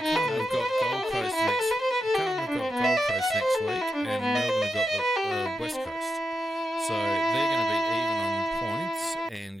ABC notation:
X:1
M:12/8
L:1/16
Q:3/8=78
K:Bphr
V:1 name="Violin"
^D B A B c B c B G A G F E B A B c B A G F E =D C | B, e d e f e c A F E D C B, ^d c d e d B G F E ^D C | E24 |]